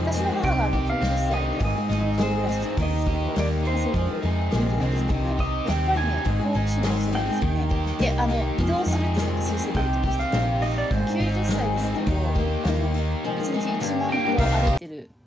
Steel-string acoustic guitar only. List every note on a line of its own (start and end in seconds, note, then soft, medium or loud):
0.00 0.15 F2 medium
0.00 0.15 C3 medium
0.00 0.13 D#3 medium
0.00 0.15 G#3 medium
0.00 0.16 C4 medium
0.00 0.16 G#4 medium
0.14 0.29 D#3 medium
0.14 0.29 G#3 medium
0.14 0.29 C4 medium
0.14 0.28 G#4 medium
0.29 0.42 D#3 soft
0.29 0.43 G#3 soft
0.29 0.43 C4 soft
0.29 0.44 G#4 soft
0.42 0.73 C3 medium
0.42 0.71 D#3 medium
0.42 0.72 C4 medium
0.42 0.73 D#4 medium
0.42 0.74 G4 medium
0.72 1.01 D#3 medium
0.72 1.01 C4 medium
0.72 1.02 D#4 medium
0.72 1.02 G4 medium
1.02 1.31 C3 medium
1.02 1.28 D#3 medium
1.02 1.29 C4 medium
1.02 1.31 D#4 medium
1.02 1.32 G4 medium
1.29 1.59 D#3 soft
1.29 1.60 C4 medium
1.29 1.60 D#4 medium
1.33 1.61 G4 medium
1.59 1.75 G#2 medium
1.59 1.75 D#3 medium
1.59 1.75 G#3 medium
1.59 1.76 C4 medium
1.59 1.75 D#4 medium
1.59 1.74 G#4 medium
1.75 1.87 G#3 soft
1.75 1.89 C4 soft
1.75 1.90 D#4 medium
1.75 1.90 G#4 medium
1.89 2.17 G#3 medium
1.89 2.18 C4 medium
1.89 2.18 D#4 medium
1.89 2.18 G#4 medium
2.18 2.48 G#2 medium
2.18 2.48 D#3 medium
2.18 2.45 G#3 medium
2.18 2.45 C4 medium
2.18 2.47 D#4 medium
2.18 2.48 G#4 medium
2.46 2.62 G#3 medium
2.46 2.62 C4 medium
2.46 2.62 D#4 medium
2.46 2.61 G#4 medium
2.62 2.78 C4 soft
2.62 2.78 D#4 soft
2.62 2.77 G#4 soft
2.66 2.77 G#3 soft
2.77 3.05 D#3 medium
2.77 3.06 A#3 medium
2.77 3.07 D#4 medium
2.77 3.08 G4 medium
3.06 3.35 D#3 medium
3.06 3.35 A#3 medium
3.06 3.37 D#4 medium
3.06 3.37 G4 medium
3.36 3.63 D#3 medium
3.36 3.64 A#3 medium
3.36 3.65 D#4 medium
3.36 3.66 G4 medium
3.64 3.94 D#3 medium
3.64 3.94 A#3 medium
3.64 3.95 D#4 medium
3.64 3.95 G4 medium
3.94 4.08 F2 medium
3.94 4.09 C3 medium
3.94 4.09 D#3 medium
3.94 4.08 G#3 medium
3.94 4.08 C4 medium
3.94 4.06 G#4 medium
4.07 4.21 D#3 soft
4.07 4.22 G#3 soft
4.07 4.23 C4 soft
4.07 4.22 G#4 soft
4.22 4.52 D#3 medium
4.22 4.52 G#3 medium
4.22 4.53 C4 medium
4.22 4.53 G#4 medium
4.51 4.81 F2 medium
4.51 4.82 C3 medium
4.51 4.79 D#3 medium
4.51 4.80 G#3 medium
4.51 4.81 C4 medium
4.51 4.82 G#4 medium
4.80 4.95 D#3 medium
4.80 4.95 G#3 medium
4.80 4.94 C4 medium
4.80 4.92 G#4 medium
4.93 5.09 G#3 soft
4.93 5.08 C4 soft
4.93 5.09 G#4 medium
4.97 5.08 D#3 soft
5.08 5.38 C3 medium
5.08 5.38 D#3 medium
5.08 5.39 C4 medium
5.08 5.39 D#4 medium
5.08 5.40 G4 medium
5.39 5.66 D#3 medium
5.39 5.66 C4 medium
5.39 5.67 D#4 medium
5.39 5.67 G4 medium
5.66 5.97 C3 medium
5.66 5.92 D#3 medium
5.66 5.94 C4 medium
5.66 5.95 D#4 medium
5.66 5.96 G4 medium
5.93 6.24 D#3 medium
5.93 6.25 C4 medium
5.93 6.25 D#4 medium
5.93 6.27 G4 medium
6.25 6.40 G#2 medium
6.25 6.40 D#3 medium
6.25 6.41 G#3 medium
6.25 6.40 C4 medium
6.25 6.40 D#4 medium
6.25 6.38 G#4 medium
6.39 6.52 G#3 soft
6.39 6.53 C4 soft
6.39 6.55 D#4 soft
6.39 6.55 G#4 medium
6.53 6.83 G#3 medium
6.53 6.83 C4 medium
6.53 6.83 D#4 medium
6.53 6.84 G#4 medium
6.83 7.13 G#2 medium
6.83 7.14 D#3 medium
6.83 7.11 G#3 medium
6.83 7.12 C4 medium
6.83 7.13 D#4 medium
6.83 7.14 G#4 medium
7.12 7.28 G#3 medium
7.12 7.28 C4 medium
7.12 7.26 D#4 medium
7.12 7.24 G#4 medium
7.26 7.39 G#3 soft
7.26 7.40 C4 soft
7.26 7.40 D#4 soft
7.26 7.41 G#4 medium
7.40 7.68 D#3 medium
7.40 7.68 A#3 medium
7.40 7.70 D#4 medium
7.40 7.71 G4 medium
7.69 7.98 D#3 medium
7.69 7.98 A#3 medium
7.69 7.99 D#4 medium
7.69 8.00 G4 medium
7.99 8.27 D#3 medium
7.99 8.28 A#3 medium
7.99 8.29 D#4 medium
7.99 8.30 G4 loud
8.28 8.57 D#3 medium
8.28 8.59 A#3 medium
8.28 8.59 D#4 medium
8.28 8.60 G4 medium
8.58 8.73 F2 medium
8.58 8.74 C3 medium
8.58 8.74 D#3 medium
8.58 8.74 G#3 medium
8.58 8.74 C4 medium
8.58 8.72 G#4 medium
8.73 8.88 G#3 medium
8.73 8.89 C4 medium
8.73 8.88 G#4 medium
8.78 8.86 D#3 soft
8.88 9.16 D#3 medium
8.88 9.17 G#3 medium
8.88 9.18 C4 medium
8.88 9.18 G#4 medium
9.17 9.46 F2 medium
9.17 9.47 C3 medium
9.17 9.46 D#3 medium
9.17 9.47 G#3 medium
9.17 9.47 C4 medium
9.17 9.47 G#4 medium
9.47 9.61 D#3 medium
9.47 9.61 G#3 medium
9.47 9.60 C4 medium
9.47 9.59 G#4 medium
9.60 9.75 D#3 soft
9.60 9.76 G#3 soft
9.60 9.75 C4 soft
9.60 9.75 G#4 soft
9.75 10.04 C3 medium
9.75 10.03 D#3 medium
9.75 10.05 C4 medium
9.75 10.05 D#4 medium
9.75 10.05 G4 medium
10.05 10.32 D#3 medium
10.05 10.33 C4 medium
10.05 10.34 D#4 medium
10.05 10.34 G4 medium
10.32 10.62 C3 medium
10.32 10.59 D#3 medium
10.32 10.61 C4 medium
10.32 10.62 D#4 medium
10.32 10.63 G4 medium
10.61 10.91 D#3 medium
10.61 10.92 C4 medium
10.61 10.92 D#4 medium
10.61 10.92 G4 medium
10.92 11.06 G#2 medium
10.92 11.06 D#3 medium
10.92 11.07 G#3 medium
10.92 11.07 C4 medium
10.92 11.07 D#4 medium
10.92 11.05 G#4 medium
11.07 11.20 G#3 soft
11.07 11.22 C4 soft
11.07 11.22 D#4 medium
11.07 11.21 G#4 medium
11.21 11.50 G#3 medium
11.21 11.50 C4 medium
11.21 11.51 D#4 medium
11.21 11.51 G#4 medium
11.50 11.79 G#2 medium
11.50 11.79 D#3 medium
11.50 11.79 G#3 medium
11.50 11.79 C4 medium
11.50 11.80 D#4 medium
11.50 11.80 G#4 medium
11.80 11.94 G#3 medium
11.80 11.94 C4 medium
11.80 11.94 D#4 medium
11.80 11.93 G#4 medium
11.94 12.08 C4 soft
11.94 12.07 D#4 medium
11.94 12.08 G#4 medium
11.98 12.07 G#3 soft
12.07 12.35 D#3 medium
12.07 12.37 A#3 medium
12.07 12.37 D#4 medium
12.07 12.38 G4 medium
12.37 12.65 D#3 medium
12.37 12.66 A#3 medium
12.37 12.67 D#4 medium
12.37 12.67 G4 medium
12.66 12.94 D#3 medium
12.66 12.95 A#3 medium
12.66 12.96 D#4 medium
12.66 12.96 G4 loud
12.95 13.24 D#3 medium
12.95 13.24 A#3 medium
12.95 13.25 D#4 medium
12.95 13.25 G4 medium
13.24 13.38 F2 medium
13.24 13.38 C3 medium
13.24 13.39 D#3 medium
13.24 13.39 G#3 medium
13.24 13.37 C4 medium
13.24 13.36 G#4 medium
13.37 13.51 D#3 soft
13.37 13.52 G#3 soft
13.37 13.52 C4 medium
13.37 13.52 G#4 medium
13.52 13.80 D#3 medium
13.52 13.80 G#3 medium
13.52 13.81 C4 medium
13.52 13.82 G#4 medium
13.80 14.09 G2 medium
13.80 14.10 D3 medium
13.80 14.10 G3 medium
13.80 14.10 A#3 medium
13.80 14.10 D4 medium
13.80 14.11 G4 medium
14.11 14.25 G3 medium
14.11 14.26 A#3 medium
14.11 14.25 D4 medium
14.11 14.24 G4 medium
14.25 14.41 G3 soft
14.25 14.40 A#3 soft
14.25 14.40 D4 soft
14.25 14.39 G4 medium
14.40 14.78 C3 medium
14.40 14.78 D#3 medium
14.40 14.78 C4 medium
14.40 14.78 D#4 medium
14.40 14.78 G4 medium